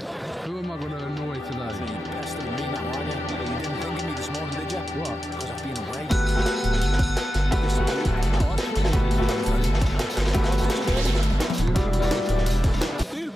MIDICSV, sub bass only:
0, 0, Header, 1, 2, 480
1, 0, Start_track
1, 0, Tempo, 352941
1, 631, Time_signature, 4, 2, 24, 8
1, 17724, End_track
2, 0, Start_track
2, 0, Title_t, "Sub bass"
2, 0, Program_c, 0, 38
2, 8309, Note_on_c, 0, 31, 94
2, 8657, Note_off_c, 0, 31, 0
2, 8675, Note_on_c, 0, 31, 88
2, 8778, Note_off_c, 0, 31, 0
2, 9030, Note_on_c, 0, 26, 90
2, 9269, Note_on_c, 0, 31, 92
2, 9289, Note_off_c, 0, 26, 0
2, 9616, Note_off_c, 0, 31, 0
2, 9636, Note_on_c, 0, 31, 81
2, 9739, Note_off_c, 0, 31, 0
2, 9990, Note_on_c, 0, 31, 93
2, 10208, Note_off_c, 0, 31, 0
2, 10228, Note_on_c, 0, 31, 95
2, 10576, Note_off_c, 0, 31, 0
2, 10597, Note_on_c, 0, 31, 92
2, 10699, Note_off_c, 0, 31, 0
2, 10949, Note_on_c, 0, 26, 89
2, 11189, Note_on_c, 0, 31, 94
2, 11209, Note_off_c, 0, 26, 0
2, 11536, Note_off_c, 0, 31, 0
2, 11556, Note_on_c, 0, 31, 83
2, 11659, Note_off_c, 0, 31, 0
2, 11910, Note_on_c, 0, 31, 91
2, 12128, Note_off_c, 0, 31, 0
2, 12149, Note_on_c, 0, 31, 99
2, 12496, Note_off_c, 0, 31, 0
2, 12517, Note_on_c, 0, 31, 90
2, 12619, Note_off_c, 0, 31, 0
2, 12868, Note_on_c, 0, 26, 91
2, 13109, Note_on_c, 0, 31, 92
2, 13130, Note_off_c, 0, 26, 0
2, 13457, Note_off_c, 0, 31, 0
2, 13478, Note_on_c, 0, 31, 83
2, 13579, Note_off_c, 0, 31, 0
2, 13830, Note_on_c, 0, 31, 89
2, 14048, Note_off_c, 0, 31, 0
2, 14070, Note_on_c, 0, 31, 99
2, 14417, Note_off_c, 0, 31, 0
2, 14437, Note_on_c, 0, 31, 90
2, 14539, Note_off_c, 0, 31, 0
2, 14791, Note_on_c, 0, 26, 91
2, 15031, Note_on_c, 0, 31, 95
2, 15052, Note_off_c, 0, 26, 0
2, 15378, Note_off_c, 0, 31, 0
2, 15396, Note_on_c, 0, 31, 82
2, 15499, Note_off_c, 0, 31, 0
2, 15752, Note_on_c, 0, 26, 75
2, 15969, Note_off_c, 0, 26, 0
2, 15990, Note_on_c, 0, 28, 103
2, 16337, Note_off_c, 0, 28, 0
2, 16358, Note_on_c, 0, 28, 90
2, 16460, Note_off_c, 0, 28, 0
2, 16710, Note_on_c, 0, 26, 91
2, 16950, Note_on_c, 0, 28, 95
2, 16970, Note_off_c, 0, 26, 0
2, 17297, Note_off_c, 0, 28, 0
2, 17317, Note_on_c, 0, 28, 84
2, 17419, Note_off_c, 0, 28, 0
2, 17669, Note_on_c, 0, 28, 93
2, 17724, Note_off_c, 0, 28, 0
2, 17724, End_track
0, 0, End_of_file